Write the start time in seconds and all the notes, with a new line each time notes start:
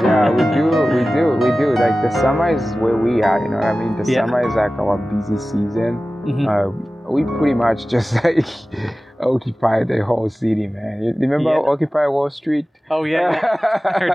0.04 G#2 D#4 F#4 C5
0.38 D#3 F5
0.72 C4 D#5
1.06 G#2 F5
1.41 D#3 D#5
1.76 G#2 F#5
2.14 C#2 G#4 C5 F5
2.51 G#2
2.87 C#3
3.23 G#3 A#5
3.62 F3 G#5
4.03 G#3
4.43 C#2 F5 C#6
4.87 G#2
5.32 C#3
5.76 F3
6.23 G#3
7.17 C#2
7.21 G#2
7.25 G#3 C#6
7.30 C#4
7.35 C4
7.39 F5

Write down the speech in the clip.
yeah, we do, we do, we do. Like the summer is where we are. You know what I mean? The Yeah. summer is like our busy season. Mhm. Uh, we pretty much just like occupy the whole city, man. You remember Yeah. Occupy Wall Street? Oh yeah. yeah. We're